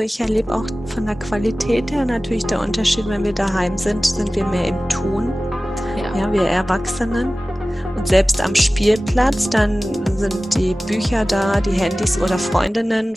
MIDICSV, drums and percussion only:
0, 0, Header, 1, 2, 480
1, 0, Start_track
1, 0, Key_signature, -4, "minor"
1, 0, Tempo, 491803
1, 222, Time_signature, 4, 2, 24, 8
1, 12370, End_track
2, 0, Start_track
2, 0, Title_t, "Drums"
2, 7902, Note_on_c, 9, 36, 111
2, 7902, Note_on_c, 9, 42, 56
2, 7999, Note_off_c, 9, 36, 0
2, 7999, Note_off_c, 9, 42, 0
2, 8142, Note_on_c, 9, 46, 97
2, 8239, Note_off_c, 9, 46, 0
2, 8264, Note_on_c, 9, 42, 54
2, 8361, Note_off_c, 9, 42, 0
2, 8382, Note_on_c, 9, 36, 110
2, 8382, Note_on_c, 9, 42, 53
2, 8382, Note_on_c, 9, 64, 84
2, 8479, Note_off_c, 9, 36, 0
2, 8479, Note_off_c, 9, 42, 0
2, 8479, Note_off_c, 9, 64, 0
2, 8621, Note_on_c, 9, 46, 89
2, 8719, Note_off_c, 9, 46, 0
2, 8743, Note_on_c, 9, 42, 56
2, 8841, Note_off_c, 9, 42, 0
2, 8861, Note_on_c, 9, 42, 55
2, 8862, Note_on_c, 9, 36, 114
2, 8959, Note_off_c, 9, 36, 0
2, 8959, Note_off_c, 9, 42, 0
2, 9101, Note_on_c, 9, 46, 98
2, 9101, Note_on_c, 9, 64, 85
2, 9199, Note_off_c, 9, 46, 0
2, 9199, Note_off_c, 9, 64, 0
2, 9224, Note_on_c, 9, 42, 58
2, 9321, Note_off_c, 9, 42, 0
2, 9341, Note_on_c, 9, 42, 56
2, 9342, Note_on_c, 9, 36, 113
2, 9439, Note_off_c, 9, 36, 0
2, 9439, Note_off_c, 9, 42, 0
2, 9582, Note_on_c, 9, 46, 88
2, 9679, Note_off_c, 9, 46, 0
2, 9704, Note_on_c, 9, 42, 51
2, 9801, Note_off_c, 9, 42, 0
2, 9821, Note_on_c, 9, 36, 121
2, 9822, Note_on_c, 9, 42, 54
2, 9822, Note_on_c, 9, 64, 86
2, 9919, Note_off_c, 9, 36, 0
2, 9919, Note_off_c, 9, 42, 0
2, 9919, Note_off_c, 9, 64, 0
2, 10061, Note_on_c, 9, 46, 106
2, 10159, Note_off_c, 9, 46, 0
2, 10184, Note_on_c, 9, 42, 57
2, 10282, Note_off_c, 9, 42, 0
2, 10301, Note_on_c, 9, 36, 116
2, 10302, Note_on_c, 9, 42, 52
2, 10399, Note_off_c, 9, 36, 0
2, 10399, Note_off_c, 9, 42, 0
2, 10541, Note_on_c, 9, 46, 92
2, 10541, Note_on_c, 9, 64, 84
2, 10639, Note_off_c, 9, 46, 0
2, 10639, Note_off_c, 9, 64, 0
2, 10663, Note_on_c, 9, 42, 56
2, 10761, Note_off_c, 9, 42, 0
2, 10781, Note_on_c, 9, 36, 122
2, 10782, Note_on_c, 9, 42, 57
2, 10879, Note_off_c, 9, 36, 0
2, 10879, Note_off_c, 9, 42, 0
2, 11022, Note_on_c, 9, 46, 104
2, 11119, Note_off_c, 9, 46, 0
2, 11144, Note_on_c, 9, 42, 56
2, 11241, Note_off_c, 9, 42, 0
2, 11261, Note_on_c, 9, 36, 118
2, 11262, Note_on_c, 9, 42, 54
2, 11262, Note_on_c, 9, 64, 83
2, 11359, Note_off_c, 9, 36, 0
2, 11359, Note_off_c, 9, 42, 0
2, 11359, Note_off_c, 9, 64, 0
2, 11501, Note_on_c, 9, 46, 90
2, 11599, Note_off_c, 9, 46, 0
2, 11623, Note_on_c, 9, 42, 52
2, 11721, Note_off_c, 9, 42, 0
2, 11741, Note_on_c, 9, 36, 122
2, 11741, Note_on_c, 9, 42, 54
2, 11839, Note_off_c, 9, 36, 0
2, 11839, Note_off_c, 9, 42, 0
2, 11981, Note_on_c, 9, 46, 106
2, 11981, Note_on_c, 9, 64, 85
2, 12079, Note_off_c, 9, 46, 0
2, 12079, Note_off_c, 9, 64, 0
2, 12104, Note_on_c, 9, 42, 52
2, 12201, Note_off_c, 9, 42, 0
2, 12221, Note_on_c, 9, 36, 113
2, 12221, Note_on_c, 9, 42, 52
2, 12319, Note_off_c, 9, 36, 0
2, 12319, Note_off_c, 9, 42, 0
2, 12370, End_track
0, 0, End_of_file